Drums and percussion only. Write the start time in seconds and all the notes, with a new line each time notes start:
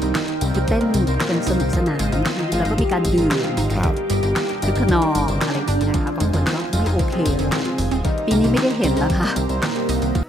0.02 closed hi-hat, tambourine
0.15 snare, clap, closed hi-hat, tambourine
0.28 closed hi-hat
0.41 closed hi-hat, tambourine
0.54 closed hi-hat, tambourine
0.68 kick, closed hi-hat, tambourine
0.81 closed hi-hat
0.94 closed hi-hat, tambourine
1.07 closed hi-hat, tambourine
1.20 snare, clap, closed hi-hat, tambourine
1.33 closed hi-hat
1.47 open hi-hat, tambourine
1.60 closed hi-hat, tambourine
1.73 kick, closed hi-hat, tambourine
1.86 closed hi-hat
1.99 closed hi-hat, tambourine
2.12 closed hi-hat, tambourine
2.26 snare, clap, closed hi-hat, tambourine
2.39 closed hi-hat
2.52 closed hi-hat, tambourine
2.65 closed hi-hat, tambourine
2.78 kick, closed hi-hat, tambourine
2.91 closed hi-hat
3.05 kick, closed hi-hat, tambourine
3.18 closed hi-hat, tambourine
3.31 snare, clap, closed hi-hat, tambourine
3.44 closed hi-hat
3.57 open hi-hat, tambourine
3.70 closed hi-hat, tambourine
3.83 kick, closed hi-hat, tambourine
3.97 closed hi-hat
4.10 closed hi-hat, tambourine
4.23 closed hi-hat, tambourine
4.36 snare, clap, closed hi-hat, tambourine
4.49 closed hi-hat
4.62 closed hi-hat, tambourine
4.75 closed hi-hat, tambourine
4.89 kick, closed hi-hat, tambourine
5.02 closed hi-hat
5.15 closed hi-hat, tambourine
5.28 closed hi-hat, tambourine
5.41 snare, clap, closed hi-hat, tambourine
5.54 closed hi-hat
5.68 open hi-hat, tambourine
5.81 closed hi-hat, tambourine
5.94 kick, closed hi-hat, tambourine
6.07 closed hi-hat
6.20 closed hi-hat, tambourine
6.33 closed hi-hat, tambourine
6.47 snare, clap, closed hi-hat, tambourine
6.60 closed hi-hat
6.73 closed hi-hat, tambourine
6.86 closed hi-hat, tambourine
6.99 kick, closed hi-hat, tambourine
7.12 closed hi-hat
7.26 kick, closed hi-hat, tambourine
7.39 closed hi-hat, tambourine
7.52 snare, clap, closed hi-hat, tambourine
7.65 closed hi-hat
7.78 open hi-hat, tambourine
7.91 closed hi-hat, tambourine
8.05 kick, closed hi-hat, tambourine
8.18 closed hi-hat
8.31 closed hi-hat, tambourine
8.44 closed hi-hat, tambourine
8.57 snare, clap, closed hi-hat, tambourine
8.70 closed hi-hat
8.84 closed hi-hat, tambourine
8.97 closed hi-hat, tambourine
9.10 kick, closed hi-hat, tambourine
9.23 closed hi-hat
9.36 closed hi-hat, tambourine
9.49 closed hi-hat, tambourine
9.63 snare, clap, closed hi-hat, tambourine
9.76 closed hi-hat
9.89 open hi-hat, tambourine
10.02 closed hi-hat, tambourine
10.15 kick, closed hi-hat, tambourine